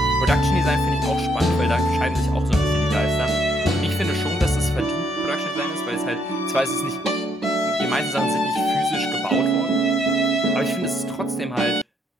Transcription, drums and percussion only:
0, 0, Header, 1, 2, 480
1, 0, Start_track
1, 0, Key_signature, 2, "major"
1, 0, Tempo, 751785
1, 177, Time_signature, 6, 3, 24, 8
1, 7544, End_track
2, 0, Start_track
2, 0, Title_t, "Drums"
2, 173, Note_on_c, 9, 42, 97
2, 175, Note_on_c, 9, 36, 114
2, 237, Note_off_c, 9, 42, 0
2, 239, Note_off_c, 9, 36, 0
2, 414, Note_on_c, 9, 42, 47
2, 477, Note_off_c, 9, 42, 0
2, 649, Note_on_c, 9, 42, 73
2, 713, Note_off_c, 9, 42, 0
2, 894, Note_on_c, 9, 42, 94
2, 901, Note_on_c, 9, 38, 117
2, 958, Note_off_c, 9, 42, 0
2, 965, Note_off_c, 9, 38, 0
2, 1139, Note_on_c, 9, 42, 42
2, 1203, Note_off_c, 9, 42, 0
2, 1372, Note_on_c, 9, 42, 59
2, 1436, Note_off_c, 9, 42, 0
2, 1612, Note_on_c, 9, 42, 100
2, 1615, Note_on_c, 9, 36, 122
2, 1676, Note_off_c, 9, 42, 0
2, 1679, Note_off_c, 9, 36, 0
2, 1853, Note_on_c, 9, 42, 51
2, 1917, Note_off_c, 9, 42, 0
2, 2091, Note_on_c, 9, 42, 79
2, 2155, Note_off_c, 9, 42, 0
2, 2335, Note_on_c, 9, 42, 89
2, 2342, Note_on_c, 9, 38, 113
2, 2399, Note_off_c, 9, 42, 0
2, 2406, Note_off_c, 9, 38, 0
2, 2577, Note_on_c, 9, 42, 49
2, 2641, Note_off_c, 9, 42, 0
2, 2811, Note_on_c, 9, 42, 58
2, 2815, Note_on_c, 9, 36, 89
2, 2875, Note_off_c, 9, 42, 0
2, 2879, Note_off_c, 9, 36, 0
2, 7544, End_track
0, 0, End_of_file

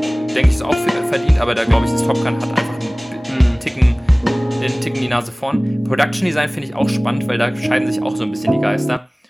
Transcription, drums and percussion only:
0, 0, Header, 1, 2, 480
1, 0, Start_track
1, 0, Key_signature, -5, "minor"
1, 0, Tempo, 845070
1, 972, Time_signature, 4, 2, 24, 8
1, 5094, End_track
2, 0, Start_track
2, 0, Title_t, "Drums"
2, 13, Note_on_c, 9, 42, 79
2, 70, Note_off_c, 9, 42, 0
2, 161, Note_on_c, 9, 42, 46
2, 218, Note_off_c, 9, 42, 0
2, 249, Note_on_c, 9, 36, 94
2, 249, Note_on_c, 9, 42, 60
2, 305, Note_off_c, 9, 36, 0
2, 306, Note_off_c, 9, 42, 0
2, 405, Note_on_c, 9, 42, 47
2, 462, Note_off_c, 9, 42, 0
2, 501, Note_on_c, 9, 42, 85
2, 504, Note_on_c, 9, 37, 104
2, 558, Note_off_c, 9, 42, 0
2, 561, Note_off_c, 9, 37, 0
2, 639, Note_on_c, 9, 42, 53
2, 696, Note_off_c, 9, 42, 0
2, 731, Note_on_c, 9, 36, 84
2, 735, Note_on_c, 9, 42, 62
2, 788, Note_off_c, 9, 36, 0
2, 792, Note_off_c, 9, 42, 0
2, 889, Note_on_c, 9, 42, 47
2, 946, Note_off_c, 9, 42, 0
2, 972, Note_on_c, 9, 36, 105
2, 974, Note_on_c, 9, 42, 66
2, 1029, Note_off_c, 9, 36, 0
2, 1031, Note_off_c, 9, 42, 0
2, 1127, Note_on_c, 9, 42, 36
2, 1184, Note_off_c, 9, 42, 0
2, 1219, Note_on_c, 9, 42, 58
2, 1276, Note_off_c, 9, 42, 0
2, 1364, Note_on_c, 9, 42, 38
2, 1421, Note_off_c, 9, 42, 0
2, 1454, Note_on_c, 9, 42, 77
2, 1462, Note_on_c, 9, 37, 106
2, 1510, Note_off_c, 9, 42, 0
2, 1519, Note_off_c, 9, 37, 0
2, 1593, Note_on_c, 9, 42, 57
2, 1650, Note_off_c, 9, 42, 0
2, 1691, Note_on_c, 9, 42, 67
2, 1748, Note_off_c, 9, 42, 0
2, 1842, Note_on_c, 9, 42, 50
2, 1899, Note_off_c, 9, 42, 0
2, 1933, Note_on_c, 9, 36, 92
2, 1934, Note_on_c, 9, 42, 81
2, 1990, Note_off_c, 9, 36, 0
2, 1990, Note_off_c, 9, 42, 0
2, 2082, Note_on_c, 9, 42, 44
2, 2139, Note_off_c, 9, 42, 0
2, 2169, Note_on_c, 9, 36, 94
2, 2171, Note_on_c, 9, 42, 59
2, 2226, Note_off_c, 9, 36, 0
2, 2228, Note_off_c, 9, 42, 0
2, 2321, Note_on_c, 9, 36, 83
2, 2326, Note_on_c, 9, 42, 50
2, 2333, Note_on_c, 9, 37, 29
2, 2378, Note_off_c, 9, 36, 0
2, 2382, Note_off_c, 9, 42, 0
2, 2390, Note_off_c, 9, 37, 0
2, 2421, Note_on_c, 9, 42, 80
2, 2423, Note_on_c, 9, 37, 101
2, 2477, Note_off_c, 9, 42, 0
2, 2480, Note_off_c, 9, 37, 0
2, 2559, Note_on_c, 9, 42, 53
2, 2616, Note_off_c, 9, 42, 0
2, 2657, Note_on_c, 9, 42, 61
2, 2714, Note_off_c, 9, 42, 0
2, 2810, Note_on_c, 9, 42, 47
2, 2867, Note_off_c, 9, 42, 0
2, 5094, End_track
0, 0, End_of_file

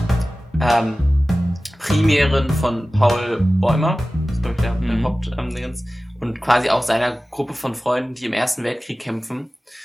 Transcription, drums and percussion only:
0, 0, Header, 1, 2, 480
1, 0, Start_track
1, 0, Key_signature, -5, "minor"
1, 0, Tempo, 598982
1, 75, Time_signature, 4, 2, 24, 8
1, 7120, End_track
2, 0, Start_track
2, 0, Title_t, "Cajon"
2, 75, Note_on_c, 9, 36, 115
2, 155, Note_off_c, 9, 36, 0
2, 314, Note_on_c, 9, 38, 40
2, 394, Note_off_c, 9, 38, 0
2, 562, Note_on_c, 9, 38, 127
2, 642, Note_off_c, 9, 38, 0
2, 797, Note_on_c, 9, 38, 48
2, 877, Note_off_c, 9, 38, 0
2, 1035, Note_on_c, 9, 36, 92
2, 1115, Note_off_c, 9, 36, 0
2, 1276, Note_on_c, 9, 38, 43
2, 1356, Note_off_c, 9, 38, 0
2, 1523, Note_on_c, 9, 38, 119
2, 1603, Note_off_c, 9, 38, 0
2, 1635, Note_on_c, 9, 36, 91
2, 1715, Note_off_c, 9, 36, 0
2, 1996, Note_on_c, 9, 36, 110
2, 2076, Note_off_c, 9, 36, 0
2, 2234, Note_on_c, 9, 38, 40
2, 2314, Note_off_c, 9, 38, 0
2, 2481, Note_on_c, 9, 38, 127
2, 2561, Note_off_c, 9, 38, 0
2, 2714, Note_on_c, 9, 38, 44
2, 2795, Note_off_c, 9, 38, 0
2, 2954, Note_on_c, 9, 36, 83
2, 3035, Note_off_c, 9, 36, 0
2, 3195, Note_on_c, 9, 36, 90
2, 3275, Note_off_c, 9, 36, 0
2, 3434, Note_on_c, 9, 38, 58
2, 3514, Note_off_c, 9, 38, 0
2, 3554, Note_on_c, 9, 38, 60
2, 3634, Note_off_c, 9, 38, 0
2, 3674, Note_on_c, 9, 36, 100
2, 3754, Note_off_c, 9, 36, 0
2, 7120, End_track
0, 0, End_of_file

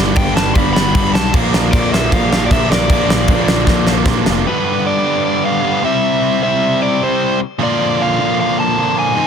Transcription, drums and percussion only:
0, 0, Header, 1, 2, 480
1, 0, Start_track
1, 0, Tempo, 390879
1, 1646, Time_signature, 4, 2, 24, 8
1, 11374, End_track
2, 0, Start_track
2, 0, Title_t, "Drums"
2, 193, Note_on_c, 9, 49, 76
2, 203, Note_on_c, 9, 36, 127
2, 315, Note_off_c, 9, 49, 0
2, 326, Note_off_c, 9, 36, 0
2, 453, Note_on_c, 9, 38, 104
2, 576, Note_off_c, 9, 38, 0
2, 678, Note_on_c, 9, 49, 72
2, 683, Note_on_c, 9, 36, 108
2, 801, Note_off_c, 9, 49, 0
2, 805, Note_off_c, 9, 36, 0
2, 938, Note_on_c, 9, 38, 107
2, 1061, Note_off_c, 9, 38, 0
2, 1163, Note_on_c, 9, 49, 76
2, 1166, Note_on_c, 9, 36, 123
2, 1286, Note_off_c, 9, 49, 0
2, 1289, Note_off_c, 9, 36, 0
2, 1415, Note_on_c, 9, 38, 126
2, 1538, Note_off_c, 9, 38, 0
2, 1645, Note_on_c, 9, 36, 127
2, 1650, Note_on_c, 9, 49, 77
2, 1768, Note_off_c, 9, 36, 0
2, 1773, Note_off_c, 9, 49, 0
2, 1894, Note_on_c, 9, 38, 117
2, 2016, Note_off_c, 9, 38, 0
2, 2126, Note_on_c, 9, 36, 127
2, 2136, Note_on_c, 9, 49, 75
2, 2249, Note_off_c, 9, 36, 0
2, 2259, Note_off_c, 9, 49, 0
2, 2384, Note_on_c, 9, 38, 113
2, 2507, Note_off_c, 9, 38, 0
2, 2606, Note_on_c, 9, 36, 105
2, 2615, Note_on_c, 9, 49, 67
2, 2729, Note_off_c, 9, 36, 0
2, 2737, Note_off_c, 9, 49, 0
2, 2856, Note_on_c, 9, 38, 106
2, 2979, Note_off_c, 9, 38, 0
2, 3082, Note_on_c, 9, 36, 118
2, 3092, Note_on_c, 9, 49, 68
2, 3204, Note_off_c, 9, 36, 0
2, 3215, Note_off_c, 9, 49, 0
2, 3338, Note_on_c, 9, 38, 127
2, 3461, Note_off_c, 9, 38, 0
2, 3558, Note_on_c, 9, 36, 127
2, 3566, Note_on_c, 9, 49, 75
2, 3680, Note_off_c, 9, 36, 0
2, 3689, Note_off_c, 9, 49, 0
2, 3812, Note_on_c, 9, 38, 120
2, 3935, Note_off_c, 9, 38, 0
2, 4027, Note_on_c, 9, 49, 65
2, 4032, Note_on_c, 9, 36, 122
2, 4150, Note_off_c, 9, 49, 0
2, 4155, Note_off_c, 9, 36, 0
2, 4278, Note_on_c, 9, 38, 116
2, 4401, Note_off_c, 9, 38, 0
2, 4508, Note_on_c, 9, 36, 106
2, 4510, Note_on_c, 9, 38, 69
2, 4630, Note_off_c, 9, 36, 0
2, 4633, Note_off_c, 9, 38, 0
2, 4747, Note_on_c, 9, 38, 78
2, 4870, Note_off_c, 9, 38, 0
2, 4982, Note_on_c, 9, 36, 119
2, 4982, Note_on_c, 9, 38, 104
2, 5105, Note_off_c, 9, 36, 0
2, 5105, Note_off_c, 9, 38, 0
2, 5235, Note_on_c, 9, 38, 103
2, 5357, Note_off_c, 9, 38, 0
2, 11374, End_track
0, 0, End_of_file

